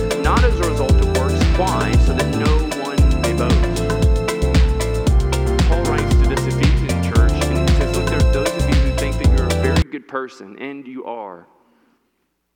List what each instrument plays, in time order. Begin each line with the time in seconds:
Already playing: grand piano D3 F3 C4 E5, soft synth lead A4, violin section C5 E6
0.11 clean electric guitar E4 F4 C5 D5, cross-stick, open hi-hat, shaker
0.24 picked electric bass C2, closed hi-hat, shaker
0.37 soft synth lead A4, kick, snare, closed hi-hat, shaker
0.51 shaker
0.63 picked electric bass A1, clean electric guitar E4 F4 C5 D5, open hi-hat, shaker
0.77 shaker
0.88 picked electric bass E2, grand piano D3 G3 B3 E4, soft synth lead G4, violin section D5 G5, kick, closed hi-hat, shaker
1.02 closed hi-hat, shaker
1.15 clean electric guitar E4 G4 B4 D5, open hi-hat, shaker
1.28 grand piano D3 G3 B3 E4, shaker
1.41 soft synth lead E4, muted clean electric guitar stroke, kick, snare, closed hi-hat, shaker
1.54 picked electric bass B1, clean electric guitar E4 G4 B4 D5, closed hi-hat, shaker
1.66 grand piano D3 G3 B3 E4, open hi-hat, shaker
1.81 cross-stick, closed hi-hat, shaker
1.93 muted clean electric guitar stroke, kick, closed hi-hat, shaker
2.07 picked electric bass E2, closed hi-hat, shaker
2.19 picked electric bass D2, clean electric guitar E4 G4 B4 D5, cross-stick, open hi-hat, shaker
2.32 picked electric bass A2, grand piano D3 G3 B3 G4, closed hi-hat, shaker
2.46 kick, snare, closed hi-hat, shaker
2.59 closed hi-hat, shaker
2.71 clean electric guitar E4 G4 B4 D5, open hi-hat, shaker
2.85 closed hi-hat, shaker
2.97 picked electric bass D2, grand piano D3 F3 C4 E4, violin section C5, kick, closed hi-hat, shaker
3.11 closed hi-hat, shaker
3.24 clean electric guitar E4 F4 C5 D5, soft synth lead F4, open hi-hat, shaker
3.37 grand piano D3 F3 C4 E5, shaker
3.50 kick, snare, closed hi-hat, shaker
3.63 picked electric bass A1, clean electric guitar E4 F4 C5 D5, closed hi-hat, shaker
3.75 grand piano D3 F3 C4 E5, soft synth lead A4, open hi-hat, shaker
3.90 cross-stick, closed hi-hat, shaker
4.02 muted clean electric guitar stroke, kick, closed hi-hat, shaker
4.16 closed hi-hat, shaker
4.28 clean electric guitar E4 F4 C5 E5, cross-stick, open hi-hat, shaker
4.42 picked electric bass C2, closed hi-hat, shaker
4.54 soft synth lead A4, kick, snare, closed hi-hat, shaker
4.68 shaker
4.80 picked electric bass A1, clean electric guitar E4 F4 C5 D5, open hi-hat, shaker
4.94 shaker
5.06 picked electric bass C2, grand piano C3 G3 A#3 F4, soft synth lead G4, violin section A#4 C6, kick, closed hi-hat, shaker
5.20 closed hi-hat, shaker
5.32 clean electric guitar F4 G4 A#4 C5, open hi-hat, shaker
5.45 grand piano C3 G3 A#3 F4, shaker
5.59 soft synth lead F4, kick, snare, closed hi-hat, shaker
5.72 picked electric bass G1, clean electric guitar F4 G4 A#4 C5, closed hi-hat, shaker
5.84 grand piano C3 G3 A#3 F4, open hi-hat, shaker
5.98 cross-stick, closed hi-hat, shaker
6.11 muted clean electric guitar stroke, kick, closed hi-hat, shaker
6.24 picked electric bass C2, closed hi-hat, shaker
6.37 picked electric bass C2, clean electric guitar F4 G4 A#4 C5, cross-stick, open hi-hat, shaker
6.51 closed hi-hat, shaker
6.63 kick, snare, closed hi-hat, shaker
6.77 shaker
6.89 picked electric bass F2, clean electric guitar F4 G4 A#4 D5, open hi-hat, shaker
7.03 shaker
7.15 picked electric bass D2, grand piano D3 F3 C4 E4, violin section C5 E6, kick, closed hi-hat, shaker
7.29 closed hi-hat, shaker
7.41 clean electric guitar E4 F4 C5 D5, soft synth lead F4, open hi-hat, shaker
7.54 grand piano D3 F3 C4 E5, shaker
7.68 kick, snare, closed hi-hat, shaker
7.81 picked electric bass A1, clean electric guitar E4 F4 C5 D5, closed hi-hat, shaker
7.92 grand piano D3 F3 C4 E5, soft synth lead A4, open hi-hat, shaker
8.07 cross-stick, closed hi-hat, shaker
8.20 soft synth lead C5, muted clean electric guitar stroke, kick, closed hi-hat, shaker
8.33 closed hi-hat, shaker
8.46 clean electric guitar E4 F4 C5 D5, cross-stick, open hi-hat, shaker
8.59 picked electric bass C2, closed hi-hat, shaker
8.72 kick, snare, closed hi-hat, shaker
8.86 shaker
8.98 picked electric bass A1, clean electric guitar E4 F4 C5 E5, soft synth lead C5, open hi-hat, shaker
9.12 shaker
9.23 picked electric bass E2, grand piano D3 G3 B3 E4, soft synth lead B4, violin section D5 G5 E6, kick, closed hi-hat, shaker
9.38 closed hi-hat, shaker
9.50 clean electric guitar E4 G4 B4 D5, open hi-hat, shaker
9.63 grand piano D3 G3 B3 E4, shaker
9.76 kick, snare, closed hi-hat, shaker